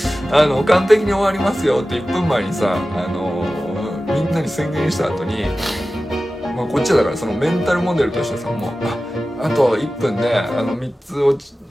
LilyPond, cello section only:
\new Staff \with { instrumentName = "Cello section" } { \clef bass \time 4/4 \key f \phrygian \tempo 4 = 89 f,16 f,16 f,16 f,16 f,16 r16 f,16 r16 f,16 f,16 r16 f,16 f,16 f,16 f,16 f,16 | f,16 f,16 f,16 f,16 f,16 r16 f,16 r16 f,16 f,16 r16 f,16 f,16 f,16 f,16 f,16 | ees,16 ees,16 ees,16 ees,16 ees,16 r16 ees,16 r16 ees,16 ees,16 r16 ees,16 ees,16 ees,16 ees,16 ees,16 | bes,16 bes,16 bes,16 bes,16 bes,16 r16 bes,16 r16 bes,16 bes,16 r16 bes,16 bes,16 bes,16 bes,16 bes,16 | }